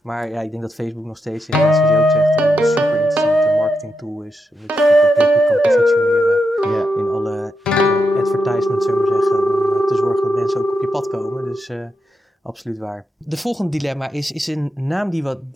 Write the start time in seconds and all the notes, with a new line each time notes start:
1.52 D#3 D#4
1.58 D#5
2.38 D4 D5
2.58 A#3 A#4
2.77 D4 D5
3.17 D#4
3.21 D#5
4.70 D#4
4.77 D4 D5
5.15 D5
5.20 D4
5.58 A#4
5.64 A#3
6.58 G4
6.63 G3
7.66 G3
7.71 D4
7.76 G3 G4